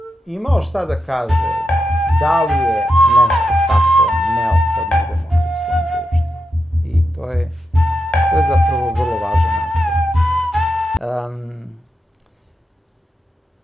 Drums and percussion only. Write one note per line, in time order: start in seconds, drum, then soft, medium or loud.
0.48 bombo low medium
0.88 bombo low medium
1.29 bombo low medium
1.69 bombo rim soft
1.69 bombo low medium
1.89 bombo low medium
2.09 bombo low medium
2.50 bombo low soft
2.90 bombo low medium
3.30 bombo rim soft
3.30 bombo low soft
3.51 bombo low soft
3.71 bombo low medium
4.12 bombo low soft
4.51 bombo low medium
4.91 bombo rim medium
4.91 bombo low medium
5.12 bombo low medium
5.31 bombo low medium
5.72 bombo low soft
6.12 bombo low medium
6.52 bombo low medium
6.73 bombo low medium
6.93 bombo low medium
7.33 bombo low medium
7.74 bombo low medium
8.14 bombo rim medium
8.14 bombo low medium
8.34 bombo low medium
8.54 bombo low medium
8.94 bombo low medium
9.34 bombo low medium
9.74 bombo low medium
9.94 bombo low medium
10.14 bombo low medium
10.54 bombo low soft